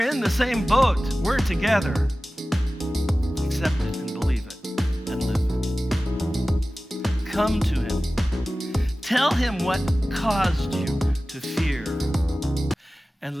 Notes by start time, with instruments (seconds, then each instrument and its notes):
0.11 tine electric piano E3 A3 B3 C#4 G#4, closed hi-hat, tambourine
0.25 kick, snare, closed hi-hat, tambourine
0.40 tambourine
0.53 analog synth bass F#1, tine electric piano E3 A3 B3 C#4 G#4, open hi-hat
0.68 analog synth bass F#1, closed hi-hat, tambourine
0.82 kick, closed hi-hat, tambourine
0.96 analog synth bass F#1, tine electric piano E3 A3 B3 C#4 G#4, tambourine
1.11 open hi-hat
1.25 closed hi-hat, tambourine
1.39 kick, snare, closed hi-hat, tambourine
1.52 tine electric piano E3 A3 B3 C#4 G#4, tambourine
1.67 analog synth bass F#2, open hi-hat
1.81 analog synth bass C#2, closed hi-hat, tambourine
1.95 analog synth bass C#2, tine electric piano E3 B3 C#4 D#4 G#4, kick, closed hi-hat, tambourine
2.10 closed hi-hat, tambourine
2.24 open hi-hat
2.37 tine electric piano E3 B3 C#4 D#4 G#4, closed hi-hat, tambourine
2.52 kick, snare, closed hi-hat, tambourine
2.67 tambourine
2.80 analog synth bass C#2, tine electric piano E3 B3 C#4 D#4 G#4, open hi-hat
2.95 analog synth bass C#2, closed hi-hat, tambourine
3.09 analog synth bass E2, kick, closed hi-hat, tambourine
3.22 tine electric piano E3 B3 C#4 D#4 G#4, tambourine
3.37 analog synth bass C#2, open hi-hat
3.51 closed hi-hat, tambourine
3.65 kick, snare, closed hi-hat, tambourine
3.79 analog synth bass G#1, tine electric piano F#3 B3 C#4 E4 A4, snare, tambourine
3.94 open hi-hat
4.08 closed hi-hat, tambourine
4.21 analog synth bass B1, tine electric piano F#3 B3 C#4 E4 A4, kick, closed hi-hat, tambourine
4.36 closed hi-hat, tambourine
4.50 open hi-hat
4.64 tine electric piano F#3 B3 C#4 E4 A4, closed hi-hat, tambourine
4.78 kick, snare, closed hi-hat, tambourine
4.93 tambourine
5.06 analog synth bass B1, tine electric piano F#3 B3 C#4 E4 A4, open hi-hat
5.21 analog synth bass B1, closed hi-hat, tambourine
5.35 kick, closed hi-hat, tambourine
5.49 analog synth bass B1, tine electric piano F#3 B3 C#4 E4 A4, tambourine
5.63 open hi-hat
5.78 closed hi-hat, tambourine
5.91 kick, snare, closed hi-hat, tambourine
6.05 tine electric piano F#3 B3 D#4 E4 G#4, tambourine
6.20 analog synth bass E2, open hi-hat
6.34 analog synth bass B1, closed hi-hat, tambourine
6.48 analog synth bass E1, tine electric piano F#3 B3 D#4 E4 G#4, kick, closed hi-hat, tambourine
6.62 closed hi-hat, tambourine
6.77 open hi-hat
6.90 tine electric piano F#3 B3 D#4 E4 G#4, closed hi-hat, tambourine
7.05 kick, snare, closed hi-hat, tambourine
7.19 tambourine
7.33 analog synth bass E1, tine electric piano F#3 B3 D#4 E4 G#4, open hi-hat
7.47 analog synth bass E1, closed hi-hat, tambourine
7.61 analog synth bass G#1, kick, closed hi-hat, tambourine
7.75 tine electric piano F#3 B3 D#4 E4 G#4, closed hi-hat, tambourine
7.89 analog synth bass E1, tine electric piano F#3 B3 D#4 E4 G#4, open hi-hat
8.04 closed hi-hat, tambourine
8.18 kick, snare, closed hi-hat, tambourine
8.32 analog synth bass B1, tine electric piano F#3 B3 D#4 E4 G#4, snare, tambourine
8.46 tine electric piano F#3 B3 D#4 E4 F#4, open hi-hat
8.60 closed hi-hat, tambourine
8.74 analog synth bass F#1, tine electric piano E3 A3 B3 C#4 G#4, kick, closed hi-hat, tambourine
8.89 closed hi-hat, tambourine
9.03 open hi-hat
9.16 tine electric piano E3 A3 B3 C#4 G#4, closed hi-hat, tambourine
9.31 kick, snare, closed hi-hat, tambourine
9.46 tambourine
9.59 analog synth bass F#1, tine electric piano E3 A3 B3 C#4 G#4, open hi-hat
9.74 analog synth bass F#1, closed hi-hat, tambourine
9.88 kick, closed hi-hat, tambourine
10.01 analog synth bass F#1, tine electric piano E3 A3 B3 C#4 G#4, tambourine
10.16 open hi-hat
10.30 closed hi-hat, tambourine
10.44 kick, snare, closed hi-hat, tambourine
10.58 tine electric piano E3 A3 B3 C#4 G#4, tambourine
10.73 analog synth bass F#2, open hi-hat
10.87 analog synth bass C#2, closed hi-hat, tambourine
11.00 analog synth bass C#2, tine electric piano E3 B3 C#4 D#4 G#4, kick, closed hi-hat, tambourine
11.15 closed hi-hat, tambourine
11.29 open hi-hat
11.43 tine electric piano E3 B3 C#4 D#4 G#4, closed hi-hat, tambourine
11.57 kick, snare, closed hi-hat, tambourine
11.72 tambourine
11.86 analog synth bass C#2, tine electric piano E3 B3 C#4 D#4 G#4, open hi-hat
12.00 analog synth bass C#2, closed hi-hat, tambourine
12.14 analog synth bass E2, kick, closed hi-hat, tambourine
12.28 tine electric piano E3 B3 C#4 D#4 G#4, tambourine
12.42 analog synth bass C#2, open hi-hat
12.57 closed hi-hat, tambourine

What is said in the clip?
in the same boat, we're together. Accept it and believe it and live it. Come to him. Tell him what caused you to fear and